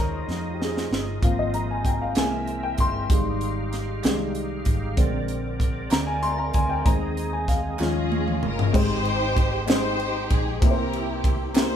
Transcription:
Already playing: D#2 F3 G#3 C#4 D#4 F4 C5 C#5 D#5
0.00 A#4
0.28 F2, snare
0.54 G4
0.62 G#4, snare
0.77 snare
0.91 G1, snare
1.22 G#1 F3 A#3 C4 F5, kick, closed hi-hat
1.39 D#5
1.54 A#5, closed hi-hat
1.71 G#5
1.85 G5, kick, closed hi-hat
2.02 F5
2.15 C2 E3 G#3 A#3 C4 A#4 E5 G#5, snare, clap, closed hi-hat
2.47 closed hi-hat
2.63 G5
2.78 G1 C6, kick, closed hi-hat
3.09 G#1 D#3 G3 G#3 D#4 G4 F5, kick, closed hi-hat
3.41 closed hi-hat
3.73 snare, closed hi-hat
4.03 C2 D#3 G3 G#3, snare, clap, closed hi-hat
4.35 closed hi-hat
4.65 G#1, kick, closed hi-hat
4.97 A#1 D3 G#3 C4 A#4 D5, kick, closed hi-hat
5.28 closed hi-hat
5.60 kick, closed hi-hat
5.91 D2 A#5, snare, clap, closed hi-hat
6.07 G#5
6.23 C6, closed hi-hat
6.38 A#5
6.54 D2 G#5, kick, closed hi-hat
6.69 G5
6.85 D#2 D#3 G#3 C4 G#4 D#5 A#5, kick, closed hi-hat
7.17 closed hi-hat
7.33 G#5
7.48 F5, kick, snare, closed hi-hat
7.79 D#2 F3 G#3 C#4 F4 D#5, snare, clap
7.83 G#4
8.12 high tom
8.28 mid tom
8.43 G1 A#4, mid tom
8.59 floor tom
8.73 G#1 G#2 G#3 C4 D#4 G4 C5, kick, crash
9.05 ride
9.37 kick, ride
9.66 G#3 C4 D#4 G4 C5, snare, clap, ride
9.70 D#4 G4
10.00 ride
10.30 A#1 G#4, kick, ride
10.61 C2 C3 A#3 C4 E4 G4 A#4 B4, kick, ride
10.71 C5
10.93 ride
11.24 kick, ride
11.54 A#3 C4 E4 G4 A#4 C5, snare, clap, ride

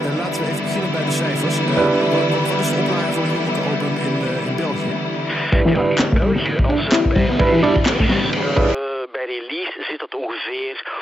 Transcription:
Already playing: D3 E3 G3 B3 D4 E4 B4, downlifter
1.77 G3 D4 E4 B4
5.52 D3 E3 G3 B3 D4 E4 B4, kick, ride, riser
5.65 E3, snare
5.75 G3 D4 E4 B4, ride
5.98 snare, clap, ride
6.12 A3, kick
6.22 G3, ride
6.36 snare
6.45 ride
6.59 kick
6.69 D4, ride
6.92 E4, snare, clap, ride
7.05 kick
7.15 G3, kick, open hi-hat
7.29 B3, snare
7.39 G3 D4 E4 B4, kick, ride
7.52 E3
7.63 G3 D4 E4 D5, ride
7.76 kick
7.85 snare, clap, ride
7.99 A3, kick
8.09 G3, snare, ride
8.33 ride
8.56 G3 D4 E4 B4, kick, ride
8.70 ride

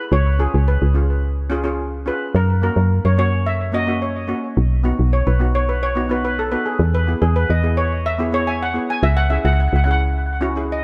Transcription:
Already playing: E4 G#4 B4
0.12 C#2 C#5
0.39 C#4 F4 G#4
0.54 C#2
0.68 B4
0.82 C#2
0.94 C#4 F4 G#4
1.50 C#4 F4 G#4
1.64 C#4 F4 G#4
2.06 C#4 F4 G#4 B4
2.35 F#2 A#4
2.62 A#3 C#4 F#4 A#4
2.76 F#2
3.05 F#2 C#5
3.17 A#3 C#4 F#4 C#5
3.46 E5
3.72 A#3 C#4 F#4 D#5
3.87 A#3 C#4 F#4
4.02 C#5
4.27 A#3 C#4 F#4
4.57 B1
4.83 B3 D#4 F#4
4.99 B1
5.13 C#5
5.27 B1 B4
5.39 B3 D#4 F#4
5.55 C#5
5.69 B4
5.83 C#5
5.95 B3 D#4 F#4
6.09 B3 D#4 F#4 B4
6.25 B4
6.39 A4
6.51 B3 D#4 F#4 B4
6.66 G#4
6.79 E2
6.95 B4
7.07 B3 E4 G#4
7.22 E2 G#4
7.36 B4
7.50 E2 D#5
7.62 B3 E4 G#4
7.77 C#5
8.06 E5
8.19 B3 E4 G#4
8.32 B3 E4 G#4 C#5
8.47 G#5
8.63 F#5
8.74 B3 E4 G#4
8.90 G#5
9.03 C#2 E5
9.17 F#5
9.30 C#4 E4 G#4 E5
9.45 C#2 F#5
9.53 F#5
9.60 F#5
9.68 F#5
9.73 C#2 F#5
9.84 C#4 E4 G#4 F#5
9.91 F#5
10.41 C#4 E4 F#4
10.56 C#4 E4 G#4
10.72 D#5

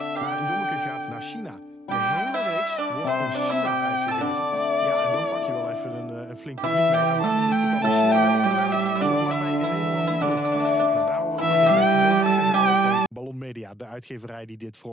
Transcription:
Already playing: D3 D4
0.00 E5
0.15 G4 G5
1.88 G3 G4 G5
2.18 E4
2.27 G5
2.34 E4 E5
2.78 D4 D5
3.04 C3 C4
3.08 C5
3.35 D4 D5
3.50 E4 E5
3.65 G4 G5
4.08 A4 A5
4.21 D3 D4
4.26 D5
4.52 A3
4.82 D4
5.12 E4
5.42 A4
6.58 G4
6.63 E3 E4 E5
6.94 G4 G5
7.21 A3 A4 A5
7.52 G5
7.82 A2 A3 A4 A5
8.12 G4 G5
8.40 G4 G5
8.44 G3
8.51 G4
8.58 G4
8.66 G4
8.72 G4 E5
8.79 G4
8.86 G4
8.96 E4
9.01 D3 D4 D5
9.31 E4 E5
9.60 E3 E4 E5
10.07 E4
10.21 D3 D4 D5
10.30 D4
10.37 D4
10.45 D4
10.52 A3 D4
10.60 D4
10.65 D4
10.79 D4
11.38 E3 E4 E5
11.66 G3 G4 G5
12.11 G4
12.25 A4 A5
12.54 G3 G4 G5
12.84 A5

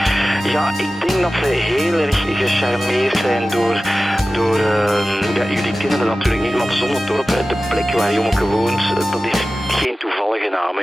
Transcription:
Already playing: C4 D#4 A#4
0.05 G2 G3 A#5 G6, kick, closed hi-hat
0.40 C4 D#6, closed hi-hat
0.74 G3, closed hi-hat
1.08 A#1 D#4 D#5 F6, snare, closed hi-hat
1.44 C4, closed hi-hat
1.77 G2 A#4 D#6, closed hi-hat
2.12 G2 G3 D#5 D#6, kick, closed hi-hat
2.47 C4, closed hi-hat
2.81 G3 G6, closed hi-hat
3.15 G2 D#4 G5, snare, closed hi-hat
3.49 C4 F5 A#6, closed hi-hat
3.84 G2 A#4 G5, closed hi-hat
4.18 G2 G3 A5 G6, kick, closed hi-hat
4.53 C4 A#5 D#6, closed hi-hat
4.87 G3 C6, closed hi-hat
5.21 G2 D#4 D#5 F6, snare
5.56 C4, snare
5.73 snare
5.90 G2 A#4 D#6, snare
6.25 G2 G3 D#5 D#6, kick, closed hi-hat
6.59 F4, closed hi-hat
6.94 C4 G6, closed hi-hat
7.28 C2 A4 F5, snare, closed hi-hat
7.63 F4 A6, closed hi-hat
7.95 G2 D#5, closed hi-hat
8.31 G2 G3 A5 F6, kick, closed hi-hat
8.66 F4 D#6, closed hi-hat
9.01 C4, closed hi-hat
9.34 C2 A4 C6 F6, snare, closed hi-hat
9.69 F4, closed hi-hat

